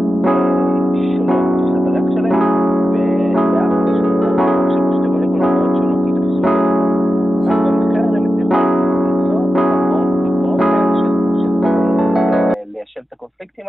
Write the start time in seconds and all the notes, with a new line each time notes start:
Already playing: F#3 G#3 A3 C#4 E4 G#4
0.24 F#3 B3 C#4 E4 G#4
1.28 F#3 B3 C#4 E4 F#4
2.31 F#3 A3 C#4 E4 G4
2.41 G#4
3.34 F#3 A3 C#4 E4 G#4
3.70 G#4 B4
3.87 A4 C#5
4.04 E4 G#4
4.22 F#4 A4
4.38 F#3 B3 C#4 E4 F#4
4.47 G#4
5.40 F#3 B3 C#4 E4 G#4
6.44 F#3 A3 C#4 E4 G#4
7.48 F#3 A3 C#4 E4 A4
8.51 F#3 B3 C#4 E4 G#4
9.55 F#3 B3 C#4 E4 G#4
10.58 F#3 A3 C#4 E4 G#4
11.62 F#3 A3 C#4 E4 B4
11.99 A4 C#5 A5
12.15 C#5 E5 F#5
12.32 B4 C#5 D#5
12.50 C#5